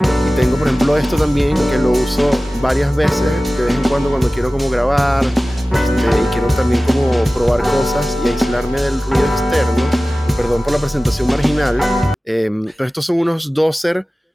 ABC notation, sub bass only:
X:1
M:4/4
L:1/16
Q:"Swing 16ths" 1/4=79
K:Bm
V:1 name="Sub bass" clef=bass
B,,,2 F,,,4 F,,,8 B,,,2 | B,,,2 F,,,4 F,,,4 B,,,6 | G,,,2 D,,4 D,,,8 G,,,2 | G,,,2 D,,4 D,,,4 G,,,4 D,,, G,, |]